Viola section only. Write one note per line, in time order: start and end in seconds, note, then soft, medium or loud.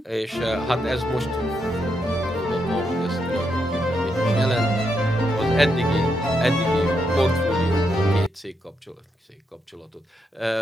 0.33 0.41 A3 medium
0.55 0.63 A3 medium
0.77 0.85 A3 medium
0.98 1.06 A3 medium
1.19 1.27 A3 medium
1.40 1.48 A3 medium
1.61 1.69 A3 medium
1.83 1.91 A3 medium
2.04 2.12 A3 medium
2.24 2.32 A3 medium
2.46 2.54 A3 medium
2.67 2.75 A3 medium
2.88 2.96 C4 medium
3.09 3.17 C4 medium
3.31 3.39 C4 medium
3.52 3.60 C4 medium
3.73 3.81 C4 medium
3.94 4.02 C4 medium
4.15 4.23 C4 medium
4.35 4.43 C4 medium
4.57 4.65 C4 medium
4.78 4.86 C4 medium
4.98 5.06 C4 medium
5.19 5.27 C4 medium
5.39 5.47 C#4 medium
5.61 5.69 C#4 medium
5.82 5.90 C#4 medium
6.03 6.11 C#4 medium
6.24 6.32 C#4 medium
6.45 6.53 C#4 medium
6.66 6.74 D4 medium
6.87 6.95 D4 medium
7.08 7.16 D4 medium
7.28 7.36 D4 medium
7.50 7.58 D4 medium
7.71 7.79 D4 medium
7.93 8.26 D#4 medium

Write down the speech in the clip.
És hát ez most formálódóban van, hogy ez tulajdonképpen mit is uh-huh. jelent. Uh-huh. Az eddigi eddigi portfóliómból két cégkapcsolat, cégkapcsolatot, uh,